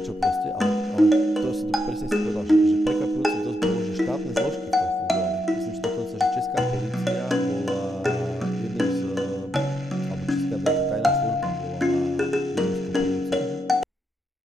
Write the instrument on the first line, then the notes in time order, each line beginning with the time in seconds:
kalimba
Already playing: F#3 C#4 F#4 A#4 F#5
0.23 F#5
0.60 G#3 B4
0.98 D#4
1.12 C#5
1.36 B4
1.74 G#5
2.11 G#3 G#4
2.49 D#4
2.87 B4
3.25 G#4 G#5
3.62 F#3 A#4
3.99 E4
4.36 A#4 C#5
4.73 F#5
5.10 F#3 E5
5.48 E4
5.84 A#4
6.21 F#5
6.57 B2 B4
6.94 F#3
7.07 C#5
7.31 C#4 B4
7.68 B4
8.04 B2 G#4
8.41 F#3
8.80 C#4 B4
9.17 B4
9.54 C#3 C#5
9.91 F#3
10.29 C#4
10.66 A#4 D#5
11.05 C#3 F5
11.43 F3
11.81 C#4 F4
12.19 G#4
12.33 G#4
12.57 F#3 A#4
12.95 C#4 A#4
13.32 A#4 C#5
13.70 F#5